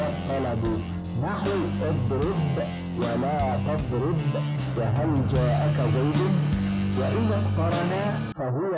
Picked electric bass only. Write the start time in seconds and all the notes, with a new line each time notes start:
Already playing: F1
1.45 G1
2.22 F1
3.40 G1
3.79 C2
4.18 D2
4.58 C2
5.36 D1
6.53 G1
7.70 D1
8.10 D1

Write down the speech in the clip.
الطلب. نحو اضرب ولا تضرب وهل جاءك زيد؟ وإن اقترنا فهو